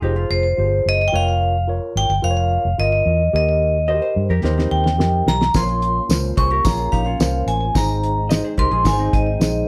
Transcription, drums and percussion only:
4.45 snare medium
4.59 snare soft
4.86 snare medium
5.00 snare medium
5.28 snare loud
5.42 snare medium
5.54 kick loud
5.54 snare loud
5.54 closed hi-hat medium
5.54 tambourine medium
5.82 closed hi-hat medium
6.10 snare loud
6.10 closed hi-hat medium
6.10 tambourine medium
6.37 kick loud
6.37 closed hi-hat medium
6.65 kick medium
6.65 snare loud
6.65 closed hi-hat loud
6.65 tambourine medium
6.93 kick medium
6.93 closed hi-hat medium
7.20 snare loud
7.20 closed hi-hat medium
7.20 tambourine medium
7.48 closed hi-hat medium
7.75 kick loud
7.75 snare medium
7.75 closed hi-hat medium
7.75 tambourine medium
8.03 closed hi-hat medium
8.30 snare loud
8.30 closed hi-hat medium
8.30 tambourine medium
8.58 kick medium
8.58 closed hi-hat medium
8.85 kick medium
8.85 snare loud
8.85 closed hi-hat medium
8.85 tambourine medium
9.13 kick medium
9.13 closed hi-hat medium
9.41 snare loud
9.41 closed hi-hat medium
9.41 tambourine medium

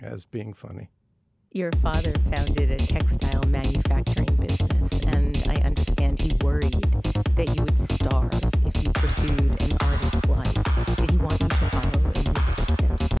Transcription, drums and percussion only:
1.73 kick loud
1.73 closed hi-hat medium
1.94 open hi-hat loud
2.04 closed hi-hat medium
2.15 kick loud
2.15 closed hi-hat medium
2.36 open hi-hat medium
2.47 closed hi-hat medium
2.58 kick loud
2.58 closed hi-hat medium
2.79 open hi-hat loud
2.90 closed hi-hat medium
3.00 kick loud
3.00 closed hi-hat medium
3.21 open hi-hat medium
3.32 closed hi-hat medium
3.43 kick loud
3.43 closed hi-hat medium
3.64 open hi-hat loud
3.75 closed hi-hat medium
3.85 kick loud
3.85 closed hi-hat medium
4.07 open hi-hat medium
4.17 closed hi-hat medium
4.28 kick loud
4.28 closed hi-hat medium
4.49 open hi-hat loud
4.60 closed hi-hat medium
4.70 kick loud
4.70 closed hi-hat medium
4.92 open hi-hat loud
5.02 closed hi-hat medium
5.13 kick loud
5.13 closed hi-hat medium
5.34 open hi-hat loud
5.45 closed hi-hat medium
5.56 kick loud
5.56 closed hi-hat medium
5.77 open hi-hat medium
5.87 closed hi-hat medium
5.98 kick loud
5.98 closed hi-hat medium
6.19 open hi-hat loud
6.30 closed hi-hat medium
6.41 kick loud
6.41 closed hi-hat medium
6.62 open hi-hat loud
6.73 closed hi-hat medium
6.83 kick loud
6.83 closed hi-hat medium
7.04 open hi-hat loud
7.15 closed hi-hat medium
7.26 kick loud
7.26 closed hi-hat medium
7.47 open hi-hat medium
7.58 closed hi-hat medium
7.68 kick loud
7.68 closed hi-hat medium
7.90 open hi-hat loud
8.00 closed hi-hat medium
8.11 kick loud
8.11 closed hi-hat medium
8.32 open hi-hat medium
8.43 closed hi-hat medium
8.53 kick loud
8.53 closed hi-hat medium
8.75 open hi-hat loud
8.85 closed hi-hat medium
8.96 kick loud
8.96 clap loud
8.96 closed hi-hat medium
9.17 open hi-hat medium
9.28 closed hi-hat medium
9.38 kick loud
9.38 closed hi-hat medium
9.60 open hi-hat loud
9.70 closed hi-hat medium
9.81 kick loud
9.81 clap loud
9.81 closed hi-hat medium
10.02 open hi-hat medium
10.13 closed hi-hat medium
10.24 kick loud
10.24 closed hi-hat medium
10.45 open hi-hat loud
10.56 closed hi-hat medium
10.66 kick loud
10.66 clap loud
10.66 closed hi-hat medium
10.87 open hi-hat medium
10.98 closed hi-hat medium
11.09 kick loud
11.09 closed hi-hat medium
11.30 open hi-hat loud
11.41 closed hi-hat medium
11.51 kick loud
11.51 clap loud
11.51 closed hi-hat medium
11.73 open hi-hat medium
11.83 closed hi-hat medium
11.94 kick loud
11.94 closed hi-hat medium
12.15 open hi-hat loud
12.26 closed hi-hat medium
12.36 kick loud
12.36 clap loud
12.36 closed hi-hat medium
12.58 open hi-hat medium
12.68 closed hi-hat medium
12.79 kick loud
12.79 closed hi-hat medium
13.00 open hi-hat loud
13.11 closed hi-hat medium

